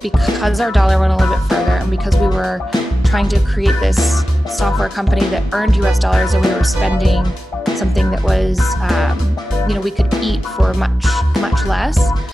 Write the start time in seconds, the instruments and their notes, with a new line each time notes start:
0.13 analog synth bass G1, clean electric guitar A3 D4 F4 D5, kick
0.27 muted clean electric guitar stroke, snare, clap, closed hi-hat
0.44 analog synth bass A#1
0.57 clean electric guitar A3 D4 F4 B4, closed hi-hat
0.75 analog synth bass B1, muted clean electric guitar stroke, kick, snare
0.88 analog synth bass D2, muted clean electric guitar stroke, closed hi-hat
1.06 muted clean electric guitar stroke
1.18 clean electric guitar A3 D4 F4 B4, kick, snare, clap, open hi-hat
1.36 analog synth bass G1, muted clean electric guitar stroke
1.50 clean electric guitar A3 D4 F4 D5, snare, clap, closed hi-hat
1.68 kick, snare
1.81 analog synth bass A#1, muted clean electric guitar stroke, closed hi-hat
1.98 analog synth bass F#1, clean electric guitar A3 D4 F4 D5
2.11 analog synth bass G1, clean electric guitar A3 D4 F4 B4, kick, closed hi-hat
2.29 muted clean electric guitar stroke, snare
2.43 muted clean electric guitar stroke, closed hi-hat
2.59 analog synth bass B1, clean electric guitar A3 D4 F4 D5
2.73 muted clean electric guitar stroke, snare, clap, closed hi-hat
2.91 analog synth bass B1
3.04 clean electric guitar A3 D4 F4 B4, kick, closed hi-hat
3.21 analog synth bass G1, muted clean electric guitar stroke, snare
3.35 analog synth bass G1, muted clean electric guitar stroke, kick, closed hi-hat
3.53 muted clean electric guitar stroke
3.65 clean electric guitar A3 D4 F4 B4, kick, snare, clap, open hi-hat
3.83 analog synth bass B1, muted clean electric guitar stroke
3.97 analog synth bass D2, clean electric guitar A3 D4 F4 D5, snare, clap, closed hi-hat
4.16 snare
4.28 analog synth bass D2, muted clean electric guitar stroke, closed hi-hat
4.45 clean electric guitar A3 D4 F4 D5, snare
4.58 analog synth bass G1, clean electric guitar A3 D4 F4 B4, closed hi-hat
4.76 muted clean electric guitar stroke, snare
4.89 muted clean electric guitar stroke, closed hi-hat
5.07 analog synth bass G1, clean electric guitar A3 D4 F4 D5, kick
5.20 snare, clap, closed hi-hat
5.37 analog synth bass G1
5.51 clean electric guitar A3 D4 F4 B4, closed hi-hat
5.68 analog synth bass A#1, muted clean electric guitar stroke, kick, snare
5.82 analog synth bass B1, horn section F3 D4 B4, muted clean electric guitar stroke, closed hi-hat
5.99 muted clean electric guitar stroke
6.12 clean electric guitar A3 D4 F4 B4, kick, snare, clap, open hi-hat
6.30 analog synth bass D2, horn section F3 D4 B4, muted clean electric guitar stroke
6.43 clean electric guitar A3 D4 F4 D5, snare, clap, closed hi-hat
6.61 kick
6.73 analog synth bass G1, horn section F3 D4 B4, muted clean electric guitar stroke, closed hi-hat
6.90 analog synth bass F#1, clean electric guitar A3 D4 F4 D5
7.04 analog synth bass G1, clean electric guitar A3 D4 F4 B4, kick, closed hi-hat
7.21 muted clean electric guitar stroke, snare
7.35 muted clean electric guitar stroke, closed hi-hat
7.52 analog synth bass B1, clean electric guitar A3 D4 F4 D5
7.65 muted clean electric guitar stroke, snare, clap, closed hi-hat
7.84 analog synth bass B1
7.97 clean electric guitar A3 D4 F4 B4, kick, closed hi-hat
8.14 analog synth bass G1, muted clean electric guitar stroke, snare
8.27 analog synth bass G1, muted clean electric guitar stroke, kick, closed hi-hat
8.45 muted clean electric guitar stroke
8.58 clean electric guitar A3 D4 F4 B4, kick, snare, clap, open hi-hat
8.75 analog synth bass B1, muted clean electric guitar stroke
8.89 analog synth bass D2, clean electric guitar A3 D4 F4 D5, snare, clap, closed hi-hat
9.08 snare
9.19 analog synth bass D2, muted clean electric guitar stroke, closed hi-hat
9.37 clean electric guitar A3 D4 F4 D5, snare
9.50 analog synth bass G1, clean electric guitar A3 D4 F4 B4, closed hi-hat
9.68 muted clean electric guitar stroke, snare
9.81 muted clean electric guitar stroke, closed hi-hat
9.99 analog synth bass G1, clean electric guitar A3 D4 F4 D5, kick
10.11 muted clean electric guitar stroke, snare, clap, closed hi-hat
10.29 analog synth bass G1
10.43 clean electric guitar A3 D4 F4 B4, closed hi-hat
10.60 analog synth bass A#1, muted clean electric guitar stroke, kick, snare
10.73 analog synth bass B1, muted clean electric guitar stroke, closed hi-hat
10.91 muted clean electric guitar stroke
11.03 clean electric guitar A3 D4 F4 B4, kick, snare, clap, open hi-hat
11.21 analog synth bass D2, muted clean electric guitar stroke
11.35 muted clean electric guitar stroke, snare, clap, closed hi-hat
11.52 clean electric guitar A3 D4 F4 B4, kick, snare
11.65 analog synth bass G1, muted clean electric guitar stroke, closed hi-hat
11.83 analog synth bass F#1, muted clean electric guitar stroke
11.96 analog synth bass G1, clean electric guitar A3 D4 F4 B4, kick, closed hi-hat
12.14 muted clean electric guitar stroke, snare
12.27 muted clean electric guitar stroke, closed hi-hat